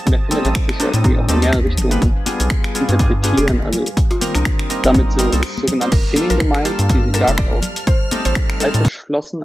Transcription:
Already playing: analog synth pad C5 G5 A5 D#6
0.07 kick, closed hi-hat, shaker
0.31 synth keys G3 A3 C4 D#4 A4, open hi-hat, high conga, shaker
0.45 analog synth bass A1, closed hi-hat, shaker
0.55 finger snap, kick, closed hi-hat, shaker
0.69 finger snap, closed hi-hat
0.79 synth keys G3 A3 C4 D#4 A4, kalimba D4, open hi-hat, shaker
0.93 analog synth bass A2, closed hi-hat, shaker
1.04 kalimba D4, kick, closed hi-hat, high conga, shaker
1.28 analog synth bass D#2, synth keys G3 A3 C4 D#4 A4, open hi-hat, shaker
1.42 synth keys G3 A3 C4 D#4 G4, open hi-hat, shaker
1.53 finger snap, kick, closed hi-hat, shaker
1.67 high conga
1.77 analog synth bass G1, analog synth pad G3 B4 F5 G#5, open hi-hat, low conga, shaker
1.91 synth keys G3 B3 D4 F4 B4, closed hi-hat, shaker
2.02 analog synth bass G1, kick, closed hi-hat, shaker
2.26 synth keys G3 B3 D4 F4 G#4, open hi-hat, high conga, shaker
2.40 analog synth bass B1, closed hi-hat, shaker
2.50 finger snap, kick, closed hi-hat, shaker
2.64 finger snap, closed hi-hat
2.74 synth keys G3 B3 D4 F4 G#4, open hi-hat, shaker
2.89 analog synth bass G2, closed hi-hat, shaker
2.99 synth keys G3 B3 D4 F4 G#4, kick, closed hi-hat, high conga, shaker
3.23 synth keys G3 B3 D4 F4 G#4, open hi-hat, shaker
3.37 analog synth bass F1, kalimba G4, closed hi-hat, shaker
3.48 synth keys G3 B3 G#4, finger snap, kick, closed hi-hat, shaker
3.62 analog synth bass G1, high conga
3.73 open hi-hat, low conga, shaker
3.86 closed hi-hat, shaker
3.97 analog synth pad C5 A#5 D#6, kick, closed hi-hat, shaker
4.11 kalimba F4, closed hi-hat
4.21 synth keys D#3 G3 A#3 C4 A#4, open hi-hat, high conga, shaker
4.35 analog synth bass C2, kalimba D4, finger snap, closed hi-hat, shaker
4.45 finger snap, kick, closed hi-hat, shaker
4.59 finger snap, closed hi-hat
4.70 synth keys G3 A#3 C4 D#4 A#4, open hi-hat, shaker
4.84 analog synth bass G1, finger snap, closed hi-hat, shaker
4.94 kick, closed hi-hat, high conga, shaker
5.18 synth keys G3 A#3 C4 D#4 A#4, open hi-hat, shaker
5.32 analog synth bass C2, synth keys G3 A#3 C4 D#4 A4, open hi-hat, shaker
5.43 finger snap, closed hi-hat, shaker
5.57 high conga
5.68 open hi-hat, low conga, shaker
5.81 synth keys G3 A#3 C4 D#4 C5, closed hi-hat, shaker
5.92 analog synth bass G1, analog synth pad A#3 F5 A5, synth pluck A#4, string machine F6, kick, closed hi-hat, crash, shaker
6.16 synth keys G3 A#3 D4 F4 A4, open hi-hat, high conga, shaker
6.30 analog synth bass A#1, synth pluck A#4, closed hi-hat, shaker
6.40 finger snap, kick, closed hi-hat, shaker
6.54 finger snap, closed hi-hat
6.65 synth keys G3 A#3 D4 F4 A4, synth pluck G4, open hi-hat, shaker
6.79 analog synth bass G2, closed hi-hat, shaker
6.89 synth keys G3 A#3 D4 F4 A4, kick, closed hi-hat, high conga, shaker
7.13 synth keys G3 A#3 D4 F4 A4, synth pluck A#4, open hi-hat, shaker
7.28 analog synth bass F1, closed hi-hat, shaker
7.38 synth keys A4, synth pluck D5, finger snap, kick, closed hi-hat, shaker
7.52 analog synth bass G1, high conga
7.62 analog synth pad C5 D#5, open hi-hat, low conga, shaker
7.76 closed hi-hat, shaker
7.87 synth pluck C5, kick, closed hi-hat, shaker
8.11 synth keys G3 A3 C4 D#4 A4, open hi-hat, high conga, shaker
8.25 analog synth bass A1, synth pluck C5, closed hi-hat, shaker
8.35 finger snap, kick, closed hi-hat, shaker
8.50 finger snap, closed hi-hat
8.60 synth keys G3 A3 C4 D#4 A4, synth pluck A4, open hi-hat, shaker
8.74 analog synth bass A2, closed hi-hat, shaker
8.85 kick, closed hi-hat

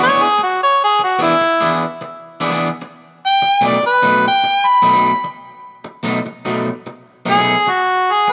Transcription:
0.03 harmonica C#5
0.09 clean electric guitar E3 B3 D4 G#4
0.23 harmonica G#4
0.38 muted clean electric guitar stroke
0.43 harmonica F#4
0.63 harmonica C#5
0.84 harmonica G#4
0.99 muted clean electric guitar stroke
1.04 harmonica F#4
1.19 clean electric guitar E3 B3 D4 G#4, harmonica E4
1.41 muted clean electric guitar stroke
1.61 clean electric guitar E3 B3 D4 G#4
2.01 muted clean electric guitar stroke
2.40 clean electric guitar E3 B3 D4 G#4
2.51 clean electric guitar E3 B3 D4 G#4
2.82 muted clean electric guitar stroke
3.26 harmonica G5
3.42 muted clean electric guitar stroke
3.61 clean electric guitar B2 F#3 A3 D#4
3.66 harmonica D5
3.83 harmonica B4, muted clean electric guitar stroke
4.02 clean electric guitar B2 F#3 A3 D#4
4.28 harmonica G5
4.44 muted clean electric guitar stroke
4.67 harmonica B5
4.82 clean electric guitar B2 F#3 A3 D#4
4.93 clean electric guitar B2 F#3 A3 D#4
5.24 muted clean electric guitar stroke
5.84 muted clean electric guitar stroke
6.03 clean electric guitar B2 F#3 A3 D#4
6.26 muted clean electric guitar stroke
6.45 clean electric guitar B2 F#3 A3 D#4
6.87 muted clean electric guitar stroke
7.26 clean electric guitar B2 F#3 A3 D#4
7.30 harmonica G#4
7.36 clean electric guitar B2 F#3 A3 D#4
7.67 harmonica F#4, muted clean electric guitar stroke
8.12 harmonica G#4
8.28 muted clean electric guitar stroke

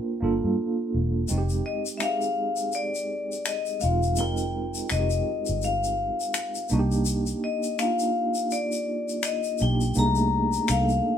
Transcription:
Already playing: tine electric piano A#3 D4 F4 A#4 C5, vibraphone G5
0.20 fingered electric bass G1, tine electric piano A#3 D4 F4 A4
0.44 fingered electric bass G2
0.94 fingered electric bass E1
1.28 fingered electric bass F1, tine electric piano G#3 C4 D#4 F#4, shaker
1.38 tine electric piano G4
1.49 shaker
1.66 vibraphone D#5
1.86 shaker
1.97 tine electric piano G#3 C4, vibraphone E5, finger snap, shaker
2.02 tine electric piano D#4 G4, vibraphone F5
2.09 tine electric piano G#4
2.21 shaker
2.56 shaker
2.72 vibraphone D5, shaker
2.95 shaker
3.32 shaker
3.46 vibraphone D#5, finger snap, shaker
3.66 shaker
3.80 fingered electric bass E1, tine electric piano G#3 C4 D#4 F4, vibraphone F5, shaker
4.03 shaker
4.16 fingered electric bass F1, tine electric piano G#3 C4 D#4, vibraphone G5, shaker
4.20 tine electric piano A#4
4.37 shaker
4.74 shaker
4.90 fingered electric bass F1, tine electric piano G#3 C4 D#4 F#4, vibraphone D#5, finger snap, shaker
4.99 tine electric piano G4
5.10 shaker
5.46 fingered electric bass G1, shaker
5.62 vibraphone F5, shaker
5.84 shaker
6.20 shaker
6.34 finger snap, shaker
6.55 shaker
6.69 fingered electric bass C2, tine electric piano A#3 D4 D#4, shaker
6.73 tine electric piano F#4
6.79 tine electric piano G4
6.91 shaker
7.05 shaker
7.26 shaker
7.44 vibraphone D#5
7.63 shaker
7.79 tine electric piano A#3 D4 D#4 F4, vibraphone F5, finger snap, shaker
7.99 shaker
8.34 shaker
8.51 vibraphone D5, shaker
8.72 shaker
9.09 shaker
9.23 vibraphone D#5, finger snap, shaker
9.43 shaker
9.58 fingered electric bass B1, tine electric piano A#3 D4 D#4, vibraphone G5, shaker
9.63 tine electric piano G4
9.81 shaker
9.94 fingered electric bass C2, tine electric piano A#3 D4 D#4, shaker
9.99 tine electric piano G#4, vibraphone A#5
10.06 tine electric piano A3
10.15 shaker
10.53 shaker
10.68 fingered electric bass C2, tine electric piano A#3 D4 D#4 A4, vibraphone F5, finger snap, shaker
10.89 shaker

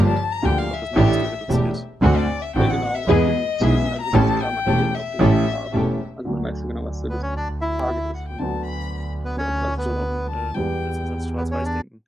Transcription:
Already playing: upright piano G1 G2 F3 A#3 D4 G4, double bass G1, string section A#3 F4 G4
0.05 violin A5
0.32 violin A#5
0.42 upright piano D2 D3 F3 A#3 D4 G4, double bass D2, string section A#3 F4 G4, violin G5
0.58 violin F5
0.74 violin E5
0.96 upright piano A1 A2 E3 A3 D4 G4, double bass A1, string section A3 D4 G4
1.48 double bass E1, upright piano E1 E2 E3 A3 D4 G4, string section A3 D4 G4
2.01 double bass D2, upright piano D2 D3 A3 C4 F#4, string section C4 D4 F#4, violin F#5
2.17 violin D5
2.42 violin E5
2.55 double bass A1, upright piano A1 A2 D3 A3 C4 F#4, string section C4 D4 F#4, violin G5
2.70 violin F#5
2.95 violin E5
3.07 double bass E2, upright piano E2 E3 G#3 B3 G#4, string section B3 E4 G#4, violin D#5
3.60 double bass B1, upright piano B1 B2 E3 G#3 B3 G#4, string section B3 E4 G#4, violin E5
4.01 violin A#5
4.13 double bass A1, upright piano A1 A2 E3 A3 C#4 G4, string section C#4 G4 A4, violin A5
4.42 violin G5
4.66 double bass E1, upright piano E1 E2 E3 A3 C#4 G4, string section C#4 G4 A4
4.95 violin E5
5.19 upright piano A1 A2 E3 A3 C#4 G4, double bass A1, string section C#4 G4 A4
5.73 upright piano E1 E2 E3 A3 C#4 G4, double bass E1, string section C#4 G4 A4
6.25 double bass D2, upright piano D2 D3 F#3 A3 F#4
7.10 bandoneon B3
7.22 bandoneon C#4
7.37 bandoneon D4
7.61 bandoneon E4
8.15 violin F#5
8.28 violin G5
8.38 double bass D2, upright piano D2 D3 F#3 B3, violin A5
8.43 upright piano F#4
8.65 violin B5
9.25 bandoneon B3
9.38 bandoneon C#4
9.78 bandoneon B3
10.28 violin A5
10.54 double bass E2, upright piano E2 E3 G3 B3 G4, violin G5
11.37 bandoneon B3
11.51 bandoneon C#4
11.65 bandoneon D4

